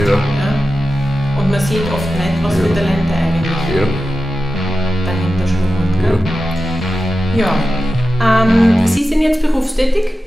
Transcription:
X:1
M:4/4
L:1/8
Q:1/4=54
K:C#m
V:1 name="Distorted electric guitar" clef=bass
C,,3 E,,3 C,,2 | F,,3 E,, F,, C,, B,, F,, |]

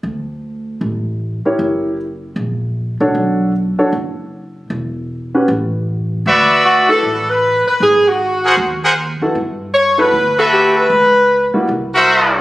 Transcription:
X:1
M:4/4
L:1/8
Q:"Swing" 1/4=155
K:D
V:1 name="Trumpet section"
z8 | z8 | z8 | z8 |
[FBde]4- [FBde] z3 | z3 [^G^A^Bf] z [GABf] z2 | z4 z [FABe]3 | z4 z [F_B=ce]3 |]
V:2 name="Saxophone section"
z8 | z8 | z8 | z8 |
z2 F A2 B2 B | ^G F4 z3 | z2 c B2 A G B- | B3 z4 z |]
V:3 name="Grand piano"
z6 z [EG_Bc]- | [EG_Bc]2 z4 z [DFAc]- | [DFAc]2 z [DFAc] z4 | z3 [CFGB] z4 |
z3 [EFAB] z4 | z6 z [B,EFA] | z3 [B,EFA] z4 | z3 [G,_B,EF] z4 |]
V:4 name="Upright bass" clef=bass
D,,4 A,,,3 z | F,,,4 ^A,,,3 =C,, | B,,,3 z F,,,4 | E,,,4 A,,,4 |
D,,4 A,,,3 z | ^G,,,4 ^D,,3 =F,, | G,,4 D,,4 | C,,3 z =C,,4 |]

